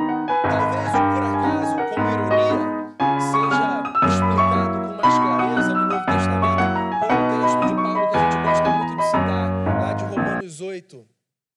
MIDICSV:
0, 0, Header, 1, 2, 480
1, 0, Start_track
1, 0, Key_signature, 5, "major"
1, 0, Tempo, 513259
1, 881, Time_signature, 4, 2, 24, 8
1, 9733, End_track
2, 0, Start_track
2, 0, Title_t, "Grand piano"
2, 0, Program_c, 0, 0
2, 0, Note_on_c, 0, 51, 46
2, 0, Note_on_c, 0, 59, 46
2, 0, Note_on_c, 0, 63, 46
2, 80, Note_on_c, 0, 78, 61
2, 192, Note_off_c, 0, 51, 0
2, 195, Note_off_c, 0, 63, 0
2, 196, Note_off_c, 0, 59, 0
2, 237, Note_off_c, 0, 78, 0
2, 260, Note_on_c, 0, 80, 83
2, 276, Note_on_c, 0, 71, 74
2, 410, Note_on_c, 0, 32, 91
2, 411, Note_on_c, 0, 44, 79
2, 553, Note_on_c, 0, 83, 77
2, 557, Note_off_c, 0, 71, 0
2, 571, Note_off_c, 0, 80, 0
2, 713, Note_off_c, 0, 83, 0
2, 737, Note_on_c, 0, 82, 56
2, 790, Note_off_c, 0, 32, 0
2, 791, Note_off_c, 0, 44, 0
2, 799, Note_on_c, 0, 80, 67
2, 809, Note_off_c, 0, 82, 0
2, 876, Note_on_c, 0, 43, 90
2, 876, Note_on_c, 0, 79, 87
2, 881, Note_off_c, 0, 80, 0
2, 886, Note_on_c, 0, 70, 69
2, 1040, Control_c, 0, 64, 127
2, 1252, Note_on_c, 0, 80, 62
2, 1254, Note_off_c, 0, 70, 0
2, 1276, Note_off_c, 0, 79, 0
2, 1286, Note_off_c, 0, 43, 0
2, 1341, Note_on_c, 0, 51, 51
2, 1347, Note_off_c, 0, 80, 0
2, 1348, Note_on_c, 0, 61, 45
2, 1348, Note_on_c, 0, 82, 62
2, 1355, Note_on_c, 0, 63, 60
2, 1373, Control_c, 0, 64, 0
2, 1512, Note_off_c, 0, 82, 0
2, 1514, Note_on_c, 0, 80, 62
2, 1610, Note_off_c, 0, 51, 0
2, 1616, Note_off_c, 0, 61, 0
2, 1621, Note_off_c, 0, 63, 0
2, 1663, Note_on_c, 0, 78, 76
2, 1674, Note_off_c, 0, 80, 0
2, 1678, Note_on_c, 0, 70, 65
2, 1839, Note_on_c, 0, 44, 91
2, 1860, Note_on_c, 0, 59, 56
2, 2003, Control_c, 0, 64, 127
2, 2119, Note_off_c, 0, 59, 0
2, 2124, Note_off_c, 0, 70, 0
2, 2150, Note_off_c, 0, 78, 0
2, 2157, Note_on_c, 0, 75, 88
2, 2165, Note_on_c, 0, 66, 70
2, 2248, Note_off_c, 0, 44, 0
2, 2315, Note_off_c, 0, 66, 0
2, 2322, Note_off_c, 0, 75, 0
2, 2333, Control_c, 0, 64, 0
2, 2333, Note_on_c, 0, 59, 66
2, 2334, Note_on_c, 0, 56, 61
2, 2336, Note_on_c, 0, 63, 69
2, 2594, Note_off_c, 0, 59, 0
2, 2595, Note_off_c, 0, 56, 0
2, 2596, Note_off_c, 0, 63, 0
2, 2802, Note_on_c, 0, 80, 94
2, 2807, Note_on_c, 0, 49, 82
2, 2816, Note_on_c, 0, 65, 67
2, 2959, Note_off_c, 0, 80, 0
2, 2963, Note_on_c, 0, 83, 65
2, 2980, Control_c, 0, 64, 127
2, 3076, Note_off_c, 0, 65, 0
2, 3119, Note_off_c, 0, 83, 0
2, 3119, Note_on_c, 0, 85, 85
2, 3200, Note_off_c, 0, 85, 0
2, 3208, Note_on_c, 0, 87, 86
2, 3213, Note_off_c, 0, 49, 0
2, 3283, Note_on_c, 0, 56, 52
2, 3284, Note_on_c, 0, 89, 88
2, 3286, Note_off_c, 0, 87, 0
2, 3289, Control_c, 0, 64, 0
2, 3290, Note_on_c, 0, 59, 48
2, 3290, Note_on_c, 0, 80, 81
2, 3291, Note_on_c, 0, 61, 53
2, 3547, Note_off_c, 0, 56, 0
2, 3552, Note_off_c, 0, 59, 0
2, 3553, Note_off_c, 0, 61, 0
2, 3579, Note_off_c, 0, 80, 0
2, 3598, Note_off_c, 0, 89, 0
2, 3599, Note_on_c, 0, 87, 97
2, 3680, Note_off_c, 0, 87, 0
2, 3691, Note_on_c, 0, 88, 80
2, 3761, Note_on_c, 0, 42, 96
2, 3762, Note_on_c, 0, 87, 92
2, 3768, Note_off_c, 0, 88, 0
2, 3791, Note_on_c, 0, 58, 66
2, 3919, Note_off_c, 0, 87, 0
2, 3945, Note_on_c, 0, 83, 72
2, 3972, Control_c, 0, 64, 127
2, 4047, Note_off_c, 0, 58, 0
2, 4090, Note_off_c, 0, 83, 0
2, 4093, Note_on_c, 0, 85, 98
2, 4110, Note_on_c, 0, 76, 81
2, 4169, Note_off_c, 0, 42, 0
2, 4245, Note_on_c, 0, 54, 64
2, 4249, Control_c, 0, 64, 0
2, 4254, Note_on_c, 0, 58, 64
2, 4254, Note_on_c, 0, 64, 74
2, 4508, Note_off_c, 0, 54, 0
2, 4514, Note_off_c, 0, 58, 0
2, 4514, Note_off_c, 0, 64, 0
2, 4701, Note_off_c, 0, 76, 0
2, 4707, Note_on_c, 0, 83, 127
2, 4712, Note_on_c, 0, 47, 96
2, 4728, Note_on_c, 0, 63, 69
2, 4730, Note_off_c, 0, 85, 0
2, 4872, Note_off_c, 0, 83, 0
2, 4876, Note_on_c, 0, 85, 69
2, 4921, Control_c, 0, 64, 127
2, 4990, Note_off_c, 0, 63, 0
2, 5035, Note_off_c, 0, 85, 0
2, 5040, Note_on_c, 0, 87, 82
2, 5044, Note_on_c, 0, 78, 82
2, 5124, Note_off_c, 0, 47, 0
2, 5194, Note_off_c, 0, 78, 0
2, 5203, Note_off_c, 0, 87, 0
2, 5207, Note_on_c, 0, 54, 53
2, 5207, Note_on_c, 0, 90, 94
2, 5208, Note_on_c, 0, 59, 47
2, 5209, Note_on_c, 0, 63, 55
2, 5210, Control_c, 0, 64, 0
2, 5362, Note_off_c, 0, 90, 0
2, 5376, Note_on_c, 0, 88, 70
2, 5470, Note_off_c, 0, 54, 0
2, 5470, Note_off_c, 0, 59, 0
2, 5471, Note_off_c, 0, 63, 0
2, 5522, Note_on_c, 0, 87, 101
2, 5525, Note_off_c, 0, 88, 0
2, 5542, Note_on_c, 0, 78, 72
2, 5682, Note_on_c, 0, 42, 101
2, 5704, Note_on_c, 0, 58, 55
2, 5858, Control_c, 0, 64, 127
2, 5962, Note_off_c, 0, 58, 0
2, 5977, Note_off_c, 0, 78, 0
2, 5999, Note_off_c, 0, 87, 0
2, 6005, Note_on_c, 0, 85, 77
2, 6012, Note_on_c, 0, 76, 68
2, 6090, Note_off_c, 0, 42, 0
2, 6156, Note_on_c, 0, 78, 108
2, 6158, Note_off_c, 0, 76, 0
2, 6164, Note_on_c, 0, 58, 62
2, 6166, Note_off_c, 0, 85, 0
2, 6166, Note_on_c, 0, 54, 60
2, 6170, Control_c, 0, 64, 0
2, 6173, Note_on_c, 0, 64, 71
2, 6316, Note_off_c, 0, 78, 0
2, 6319, Note_on_c, 0, 82, 82
2, 6427, Note_off_c, 0, 58, 0
2, 6429, Note_off_c, 0, 54, 0
2, 6434, Note_off_c, 0, 64, 0
2, 6468, Note_on_c, 0, 80, 76
2, 6476, Note_off_c, 0, 82, 0
2, 6554, Note_off_c, 0, 80, 0
2, 6561, Note_on_c, 0, 76, 70
2, 6635, Note_on_c, 0, 47, 93
2, 6635, Note_on_c, 0, 78, 95
2, 6642, Note_off_c, 0, 76, 0
2, 6642, Note_on_c, 0, 71, 79
2, 6650, Note_on_c, 0, 63, 66
2, 6805, Control_c, 0, 64, 127
2, 6911, Note_off_c, 0, 63, 0
2, 6935, Note_off_c, 0, 71, 0
2, 6947, Note_on_c, 0, 83, 84
2, 6953, Note_off_c, 0, 78, 0
2, 6955, Note_on_c, 0, 75, 61
2, 7046, Note_off_c, 0, 47, 0
2, 7109, Note_off_c, 0, 75, 0
2, 7116, Note_off_c, 0, 83, 0
2, 7125, Note_on_c, 0, 54, 48
2, 7127, Note_on_c, 0, 87, 100
2, 7129, Control_c, 0, 64, 0
2, 7129, Note_on_c, 0, 59, 50
2, 7134, Note_on_c, 0, 63, 58
2, 7272, Note_on_c, 0, 85, 65
2, 7281, Note_off_c, 0, 87, 0
2, 7387, Note_off_c, 0, 54, 0
2, 7390, Note_off_c, 0, 59, 0
2, 7394, Note_off_c, 0, 63, 0
2, 7433, Note_off_c, 0, 85, 0
2, 7437, Note_on_c, 0, 83, 75
2, 7449, Note_on_c, 0, 75, 61
2, 7596, Note_off_c, 0, 75, 0
2, 7601, Note_off_c, 0, 83, 0
2, 7610, Note_on_c, 0, 40, 98
2, 7613, Note_on_c, 0, 80, 95
2, 7618, Note_on_c, 0, 71, 67
2, 7633, Note_on_c, 0, 56, 56
2, 7788, Control_c, 0, 64, 127
2, 7888, Note_off_c, 0, 56, 0
2, 7903, Note_off_c, 0, 71, 0
2, 7915, Note_on_c, 0, 83, 85
2, 7922, Note_off_c, 0, 80, 0
2, 7928, Note_on_c, 0, 75, 76
2, 8013, Note_off_c, 0, 40, 0
2, 8075, Note_off_c, 0, 75, 0
2, 8080, Note_off_c, 0, 83, 0
2, 8089, Note_on_c, 0, 52, 46
2, 8089, Note_on_c, 0, 80, 99
2, 8090, Note_on_c, 0, 59, 54
2, 8094, Control_c, 0, 64, 0
2, 8097, Note_on_c, 0, 68, 56
2, 8241, Note_on_c, 0, 82, 64
2, 8242, Note_off_c, 0, 80, 0
2, 8351, Note_off_c, 0, 52, 0
2, 8351, Note_off_c, 0, 59, 0
2, 8356, Note_off_c, 0, 68, 0
2, 8397, Note_off_c, 0, 82, 0
2, 8401, Note_on_c, 0, 83, 80
2, 8411, Note_on_c, 0, 75, 60
2, 8544, Note_on_c, 0, 42, 86
2, 8547, Note_on_c, 0, 82, 81
2, 8556, Note_on_c, 0, 73, 61
2, 8557, Note_off_c, 0, 75, 0
2, 8563, Note_off_c, 0, 83, 0
2, 8563, Note_on_c, 0, 58, 52
2, 8740, Control_c, 0, 64, 127
2, 8826, Note_off_c, 0, 58, 0
2, 8959, Note_off_c, 0, 42, 0
2, 9034, Note_on_c, 0, 44, 73
2, 9036, Note_on_c, 0, 32, 70
2, 9052, Control_c, 0, 64, 0
2, 9395, Note_off_c, 0, 44, 0
2, 9397, Note_off_c, 0, 32, 0
2, 9505, Note_on_c, 0, 46, 77
2, 9513, Note_on_c, 0, 34, 72
2, 9733, Note_off_c, 0, 34, 0
2, 9733, Note_off_c, 0, 46, 0
2, 9733, Note_off_c, 0, 73, 0
2, 9733, Note_off_c, 0, 82, 0
2, 9733, End_track
0, 0, End_of_file